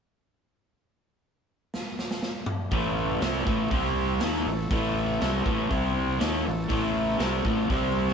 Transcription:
1.74 snare
1.99 snare
2.11 snare
2.22 snare
2.46 mid tom
2.71 fingered electric bass A1, overdriven electric guitar A2 E3 A3, transistor combo organ E4 A4 C#5, kick, open hi-hat
3.21 fingered electric bass C2, overdriven electric guitar C3 G3 C4, snare, open hi-hat
3.45 fingered electric bass A1, overdriven electric guitar A2 E3 A3, kick
3.71 fingered electric bass C2, overdriven electric guitar C3 G3 C4, transistor combo organ C4 G4 C5, kick, open hi-hat
4.20 fingered electric bass D#2, overdriven electric guitar D#3 A#3 D#4, transistor combo organ E4 A4 C#5, snare, open hi-hat
4.46 fingered electric bass A1, overdriven electric guitar A2 E3
4.71 fingered electric bass A1, overdriven electric guitar A2 E3 A3, kick, open hi-hat
5.21 fingered electric bass C2, overdriven electric guitar C3 G3 C4, snare, open hi-hat
5.44 fingered electric bass A1, overdriven electric guitar A2 E3 A3, kick
5.70 fingered electric bass C2, overdriven electric guitar C3 G3 C4, transistor combo organ C4 G4 C5, kick, open hi-hat
6.19 fingered electric bass D#2, overdriven electric guitar D#3 A#3 D#4, transistor combo organ E4, snare, open hi-hat
6.23 transistor combo organ A4 C#5
6.46 fingered electric bass A1, overdriven electric guitar A2 E3
6.69 fingered electric bass A1, overdriven electric guitar A2 E3 A3, kick, open hi-hat
7.18 fingered electric bass C2, overdriven electric guitar C3 G3 C4, snare, open hi-hat
7.44 fingered electric bass A1, overdriven electric guitar A2 E3 A3, kick
7.69 fingered electric bass C2, overdriven electric guitar C3 G3 C4, transistor combo organ C4 G4 C5, kick, open hi-hat
8.08 snare

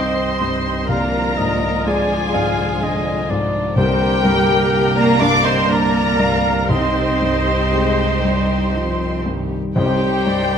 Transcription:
Already playing: felt piano C2 G2 C4 D#4, double bass section C2, french horn section D#3 C4, violin section C4 D#4 C6, cello section C4, viola section C5, clarinet D#5, flute D#5
0.41 felt piano G2
0.88 felt piano C2, timpani C3, french horn section D3 F3, cello section A#3, violin section D4 F4 A#5, viola section A#4, flute D5, clarinet F5
1.38 felt piano G#2, clarinet D#5
1.85 cello section G#3, felt piano F4, viola section G#4, flute D5, clarinet D5, violin section G#5
2.34 felt piano G#2, clarinet F5
2.82 felt piano D3, clarinet D#5
3.29 felt piano G#2, clarinet D5
3.76 double bass section C2, felt piano C2, timpani C3, cello section G3, french horn section A#3, viola section G4, flute A#4, violin section A#4 G5, clarinet C5
4.25 felt piano G2, clarinet A#4
4.72 felt piano G4
4.95 cello section A#3, viola section A#4, flute D5, violin section A#5
5.19 felt piano G2, cello section D4, viola section D5, flute F5, violin section D6
5.44 cello section C4, viola section C5, flute D#5, violin section C6
5.68 cello section A#3, felt piano D4, viola section A#4, flute D5, clarinet D5, violin section A#5
6.19 felt piano G2, clarinet F5
6.69 felt piano C2, timpani C3, french horn section G3 D#4, cello section C4, violin section D#4 G4 C6, viola section C5, flute D#5, clarinet D#5
7.22 felt piano G2
7.72 french horn section G#3, felt piano G4
8.25 felt piano G2, french horn section G3
8.75 french horn section F3, felt piano D#4
9.26 felt piano G2, french horn section D#3
9.76 double bass section C2, felt piano C2, timpani C3, cello section G3, violin section D#4 G4 G5, viola section G4, flute C5, clarinet C5
10.27 felt piano G2, clarinet D5

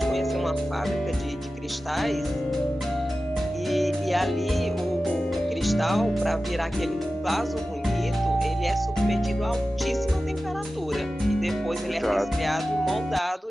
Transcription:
Already playing: vibraphone E5
0.00 upright bass D2, nylon-string guitar D3 C4 F4 G#4, kick, cross-stick, snare, shaker
0.30 vibraphone D5, snare, shaker
0.56 snare, shaker
0.84 nylon-string guitar G3 B3 F4, kick, cross-stick, snare, shaker
1.13 upright bass C#2, nylon-string guitar C#3, kick, snare, shaker
1.41 snare, shaker
1.69 snare, shaker
1.96 nylon-string guitar D#3 A#3 D4, kick, cross-stick, snare, shaker
2.25 upright bass C2, nylon-string guitar C3, vibraphone C5, kick, snare, shaker
2.53 vibraphone D5, snare, shaker
2.81 nylon-string guitar D#3 A#3, vibraphone F5, cross-stick, snare, shaker
3.09 vibraphone D#5, kick, snare, shaker
3.36 nylon-string guitar G2, upright bass G2, kick, cross-stick, snare, shaker
3.65 nylon-string guitar D#3 A#3 D4, snare, shaker
3.69 vibraphone D5
3.93 vibraphone F5, snare, shaker
4.21 nylon-string guitar C4 D#4 G#4, vibraphone D#5, kick, snare, shaker
4.49 upright bass F2, nylon-string guitar F3, vibraphone D#5, kick, cross-stick, snare, shaker
4.77 vibraphone D5, snare, shaker
5.04 nylon-string guitar C4 D#4 G#4, vibraphone C5, snare, shaker
5.32 vibraphone D5, kick, cross-stick, snare, shaker
5.60 upright bass A#1, nylon-string guitar A#2 G#3 D4 F4, kick, snare, shaker
5.88 nylon-string guitar G#3 D4 F4, snare, shaker
6.16 snare, shaker
6.44 kick, cross-stick, snare, shaker
6.72 upright bass D#2, nylon-string guitar D#3 G3 D4 F4, kick, snare, shaker
7.01 vibraphone D#5, snare, shaker
7.28 nylon-string guitar G3 D4 F4, cross-stick, snare, shaker
7.57 vibraphone F5, kick, snare, shaker
7.84 upright bass A#1, nylon-string guitar A#2 G3 D4 F4, kick, cross-stick, snare, shaker
8.12 vibraphone G5, snare, shaker
8.41 snare, shaker
8.68 kick, snare, shaker
8.96 upright bass A#1, nylon-string guitar A#2 G#3 C#4 F4, vibraphone F5, kick, cross-stick, snare, shaker
9.25 vibraphone C#5, snare, shaker
9.52 snare, shaker
9.80 nylon-string guitar C#4 G4 A#4, kick, cross-stick, snare, shaker
10.08 upright bass D#2, nylon-string guitar D#3, kick, snare, shaker
10.36 snare, shaker
10.63 snare, shaker
10.91 nylon-string guitar C#4 F#4 B4, kick, cross-stick, snare, shaker
11.19 upright bass G#1, nylon-string guitar G#3, kick, snare, shaker
11.47 nylon-string guitar C#4 F#4 B4, vibraphone D#5, snare, shaker
11.75 cross-stick, snare, shaker
12.03 nylon-string guitar C#4 F#4 B4, vibraphone F5, kick, snare, shaker
12.32 upright bass D#2, nylon-string guitar D#3, kick, cross-stick, snare, shaker
12.59 vibraphone F#5, snare, shaker
12.87 nylon-string guitar C#4 F#4 B4, snare, shaker
13.15 kick, snare, shaker

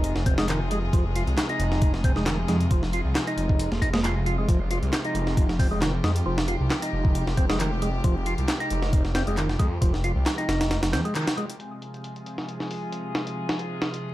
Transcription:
Already playing: detuned saw bass F1, string section C3 F3 G#3 F4 G#4, tonewheel organ D#4
0.04 closed hi-hat
0.16 detuned saw bass F1, snare
0.26 detuned saw bass F1, tonewheel organ C4, kick, closed hi-hat
0.38 tonewheel organ G#3, snare
0.48 tonewheel organ D#3, clap, closed hi-hat
0.71 tonewheel organ G#3, closed hi-hat
0.93 detuned saw bass F1, tonewheel organ F3, kick, closed hi-hat
1.16 tonewheel organ F4, closed hi-hat
1.27 detuned saw bass C2, closed hi-hat
1.38 snare, clap, closed hi-hat
1.49 tonewheel organ D#4, closed hi-hat
1.59 detuned saw bass F1, closed hi-hat
1.72 snare
1.82 kick, closed hi-hat
1.94 snare
2.04 tonewheel organ C4, kick, closed hi-hat
2.16 detuned saw bass F1, tonewheel organ G#3, snare
2.26 tonewheel organ D#3, snare, clap, closed hi-hat
2.48 detuned saw bass F2, tonewheel organ G#3, snare, closed hi-hat
2.60 closed hi-hat
2.71 detuned saw bass F1, tonewheel organ F3, kick, closed hi-hat
2.83 snare
2.93 tonewheel organ F4, closed hi-hat
3.05 detuned saw bass C2
3.15 snare, clap, closed hi-hat
3.27 tonewheel organ D#4, closed hi-hat
3.37 detuned saw bass F1, closed hi-hat
3.49 kick
3.59 closed hi-hat
3.71 detuned saw bass F1, snare
3.82 detuned saw bass F1, tonewheel organ D#4, kick, closed hi-hat
3.93 tonewheel organ G#3, snare
4.04 tonewheel organ F4, clap, closed hi-hat
4.26 tonewheel organ F4, closed hi-hat
4.38 tonewheel organ G#3
4.48 detuned saw bass F1, tonewheel organ F3, string section G4, kick, closed hi-hat
4.71 tonewheel organ F4, closed hi-hat
4.82 detuned saw bass C2, closed hi-hat
4.93 snare, clap, closed hi-hat
5.05 tonewheel organ D#4, closed hi-hat
5.15 detuned saw bass F1, closed hi-hat
5.27 snare
5.37 kick, closed hi-hat
5.49 snare
5.59 tonewheel organ C4, kick, open hi-hat
5.71 detuned saw bass F1, tonewheel organ G#3
5.81 tonewheel organ D#3, snare, clap, closed hi-hat
6.04 detuned saw bass F2, tonewheel organ G#3, snare
6.16 closed hi-hat
6.26 detuned saw bass F1, tonewheel organ F3
6.38 snare
6.48 tonewheel organ F4, closed hi-hat
6.61 detuned saw bass C2
6.70 snare, clap
6.82 tonewheel organ D#4, closed hi-hat
6.93 detuned saw bass F1
7.05 kick
7.15 closed hi-hat
7.27 detuned saw bass F1, snare
7.37 detuned saw bass F1, tonewheel organ C4, kick, closed hi-hat
7.49 tonewheel organ G#3, snare
7.60 tonewheel organ D#3, clap, closed hi-hat
7.82 tonewheel organ G#3, closed hi-hat
8.04 detuned saw bass F1, tonewheel organ F3, kick, closed hi-hat
8.26 tonewheel organ F4, closed hi-hat
8.38 detuned saw bass C2, closed hi-hat
8.48 snare, clap, closed hi-hat
8.60 tonewheel organ D#4, closed hi-hat
8.70 detuned saw bass F1, closed hi-hat
8.83 snare
8.93 kick, closed hi-hat
9.05 snare
9.15 tonewheel organ C4, snare, closed hi-hat
9.27 detuned saw bass F1, tonewheel organ G#3, closed hi-hat
9.37 tonewheel organ D#3, clap, closed hi-hat
9.49 snare
9.59 detuned saw bass F2, tonewheel organ G#3, kick, closed hi-hat
9.81 detuned saw bass F1, tonewheel organ F3, kick, closed hi-hat
9.94 snare
10.04 tonewheel organ F4, closed hi-hat
10.16 detuned saw bass C2
10.26 snare, clap, closed hi-hat
10.38 tonewheel organ D#4, closed hi-hat
10.49 detuned saw bass F1, snare, closed hi-hat
10.61 snare, closed hi-hat
10.71 snare, closed hi-hat
10.83 detuned saw bass F1, snare, closed hi-hat
10.93 detuned saw bass F2, tonewheel organ C4, snare, closed hi-hat
11.05 tonewheel organ G#3, closed hi-hat
11.15 tonewheel organ D#3, clap, closed hi-hat
11.27 snare, closed hi-hat
11.37 tonewheel organ G#3, closed hi-hat
11.50 closed hi-hat
11.60 string section C3 F3 G#3 F4 G#4, closed hi-hat
11.82 closed hi-hat
11.94 closed hi-hat
12.04 closed hi-hat
12.16 closed hi-hat
12.26 closed hi-hat
12.38 snare
12.49 closed hi-hat
12.60 snare
12.71 open hi-hat
12.92 closed hi-hat
13.15 snare
13.27 closed hi-hat
13.49 snare
13.59 closed hi-hat
13.82 snare
13.94 closed hi-hat

